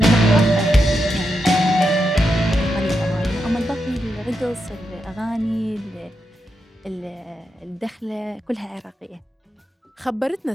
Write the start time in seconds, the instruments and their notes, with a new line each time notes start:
Already playing: lead electric guitar E5
0.02 fingered electric bass A1, distorted electric guitar A2 E3 A3, snare, crash
0.30 lead electric guitar D5
0.39 crash
0.58 snare
0.74 kick, crash
0.94 snare
1.10 crash
1.45 lead electric guitar F#5, snare, crash
1.81 lead electric guitar D5, crash
2.16 fingered electric bass A1, distorted electric guitar A2 E3 A3, lead electric guitar E5, kick, crash
2.51 fingered electric bass C2, distorted electric guitar C3 G3 C4, lead electric guitar C#5, kick, crash
2.89 fingered electric bass A1, distorted electric guitar A2 E3, snare, crash
3.23 fingered electric bass E2, distorted electric guitar E3 B3 E4, lead electric guitar B4, kick, crash
3.44 snare
3.61 crash
3.96 fingered electric bass A1, distorted electric guitar A2 E3 A3, kick, crash
4.32 lead electric guitar E5, snare, crash
4.68 fingered electric bass G1, distorted electric guitar G2 D3 G3, lead electric guitar C#5, kick, crash
5.04 fingered electric bass A1, distorted electric guitar A2 E3, lead electric guitar E5, kick, crash
5.39 fingered electric bass A1, distorted electric guitar A2 E3, lead electric guitar C#5, crash
5.75 fingered electric bass A1, distorted electric guitar A2 E3 A3, lead electric guitar B4, snare, crash
6.12 crash
6.31 snare
6.47 fingered electric bass G2, distorted electric guitar G3 D4 G4, lead electric guitar A4, kick, crash
6.83 fingered electric bass D2, distorted electric guitar D3 A3 D4, kick, crash
7.22 snare
7.39 snare
7.57 snare
7.75 snare